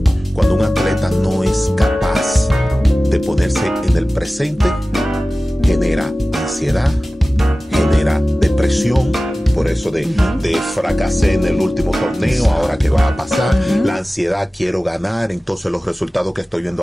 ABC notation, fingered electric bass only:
X:1
M:4/4
L:1/16
Q:"Swing 16ths" 1/4=86
K:Db
V:1 name="Fingered electric bass" clef=bass
G,,,6- G,,, z =A,,, G,, z G,,, z A,,, _C,, =C,, | D,,2 z C,, z2 B,,,2 z2 A,,,2 =G,,,2 F,,,2 | G,,,2 z A,,, z2 B,,,2 z D,,2 z =D,,4 | D,,2 z C,, z2 B,,,2 z2 A,,,2 z2 F,,,2 |
G,,,2 z F,,, z2 G,,,2 z D,,2 z4 z |]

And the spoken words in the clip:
Cuando un atleta no es capaz de ponerse en el presente, genera ansiedad, genera depresión, por eso de, de fracasé en el último torneo, Exacto. ahora que va a pasar, la ansiedad, quiero ganar, entonces los resultados que estoy viendo